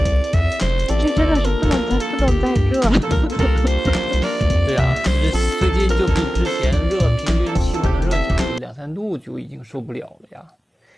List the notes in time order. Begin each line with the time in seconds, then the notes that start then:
Already playing: C4 E4 G4 G#4 A4 D5
0.05 C2, kick, closed hi-hat
0.24 closed hi-hat
0.33 F2 E5, kick, closed hi-hat
0.52 closed hi-hat
0.60 F1 C5, snare, clap, closed hi-hat
0.80 closed hi-hat
0.88 A1 C4 E4 G4 A4 D5, closed hi-hat
1.07 closed hi-hat
1.16 G1 A#3 D4 F4 A4, kick, closed hi-hat
1.35 closed hi-hat
1.44 A#3 D4 F4 A4 A#4, closed hi-hat
1.63 F1 A#3 F4 A4, kick, closed hi-hat
1.72 G1 A#3 D4 F4 A4, snare, clap, closed hi-hat
1.91 G1, closed hi-hat
2.00 A#3 F4 A4, closed hi-hat
2.19 A#1, closed hi-hat
2.28 G1 G4, kick, closed hi-hat
2.46 closed hi-hat
2.56 G2, kick, closed hi-hat
2.74 closed hi-hat
2.83 G1, snare, clap, closed hi-hat
3.02 A#3 F4 A4, closed hi-hat
3.11 B1 A#3 D4 F4 A4 A#4, kick, closed hi-hat
3.30 A#3 F4 A4, closed hi-hat
3.38 C2 A#3 D4 F4 G4 A4 A#4, kick, closed hi-hat
3.58 closed hi-hat
3.66 A#3 D4 F4 G4 C5, closed hi-hat
3.85 A#1 D4 F4 A#4, kick, closed hi-hat
3.94 C2 A#3 D4 F4 G4, snare, clap, closed hi-hat
4.13 C2, closed hi-hat
4.22 D4 F4 A#4 D5, snare, open hi-hat
4.41 D2, kick, closed hi-hat
4.50 F2, kick, closed hi-hat
4.69 closed hi-hat
4.78 C3 E5, kick, closed hi-hat
4.96 closed hi-hat
5.05 C2 C5, snare, clap, closed hi-hat
5.24 closed hi-hat
5.33 A#1 C4 D4 F4 A4, open hi-hat
5.52 closed hi-hat
5.61 A#1 A#3 D4 A4, kick, closed hi-hat
5.80 closed hi-hat
5.89 C4 D4 F4 A4 A#4, closed hi-hat
6.07 A1 A#3 D4 A4, kick, closed hi-hat
6.16 A#1 C4 D4 F4 A4, snare, clap, closed hi-hat
6.35 A#1, closed hi-hat
6.44 A#3 D4 A4 C5, open hi-hat
6.63 C2, closed hi-hat
6.72 A#1 D5, kick, closed hi-hat
6.91 closed hi-hat
7.00 A#2, kick, closed hi-hat
7.19 closed hi-hat
7.27 A#1, snare, clap, closed hi-hat
7.46 A#3 D4 A4, closed hi-hat
7.55 E1 C4 D4 F4 A4, kick, open hi-hat
7.74 A#3 D4 A4, closed hi-hat
7.83 F1 A3 C4 E4 G4 A4, kick, closed hi-hat
8.02 closed hi-hat
8.11 C4 E4 G4 A4 E5, closed hi-hat
8.29 E1 A3 E4 G4, kick, closed hi-hat
8.38 F1 C4 E4 G4 A4 C5, snare, clap, closed hi-hat